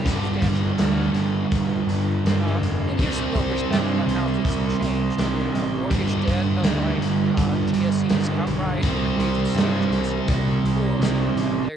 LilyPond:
<<
  \new Staff \with { instrumentName = "Distorted electric guitar" } { \clef bass \time 4/4 \key c \major \tempo 4 = 82 <g, d g>1 | <c g c'>1 | <g, d g>1 | <c g c'>1 | }
  \new Staff \with { instrumentName = "Distorted electric guitar" } { \clef bass \time 4/4 \key c \major <g, d g>1 | <c g c'>1 | <g, d g>1 | <c g c'>1 | }
  \new Staff \with { instrumentName = "Picked electric bass" } { \clef bass \time 4/4 \key c \major g,,8 g,,8 d,8 g,,8 g,,8 g,,8 g,,8 f,,8 | c,8 c,8 g,8 c,8 c,8 c,8 c,8 a,,8 | g,,8 g,,8 d,8 g,,8 g,,8 g,,8 g,,8 b,,8 | c,8 c,8 g,8 c,8 c,8 c,8 c,8 a,,8 | }
  \new DrumStaff \with { instrumentName = "Drums" } \drummode { \time 4/4 <hh bd>8 <hh bd>8 <hh sn>8 hh8 <hh bd>8 hh8 <hh sn>16 sn16 hh8 | <hh bd>8 <hh bd>8 <hh sn>8 hh8 <hh bd>8 hh8 <hh sn>16 sn16 hh8 | <hh bd>8 <hh bd>8 <hh sn>8 hh8 <hh bd>8 hh8 <hh sn>8 hh8 | <hh bd>8 hh8 <hh sn>8 hh8 <hh bd>8 hh8 <hh sn>8 hh8 | }
>>